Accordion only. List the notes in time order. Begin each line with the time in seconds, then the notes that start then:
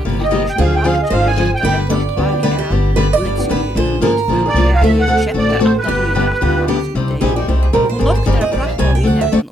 0.23 D#5
0.49 G5
0.60 F5
0.76 G5
0.87 F5
1.03 D#5
1.13 F5
1.27 G#5
1.55 G5
4.49 D5
4.74 F5
4.86 E5
5.00 F#5
5.38 D5
5.64 C5
5.78 B4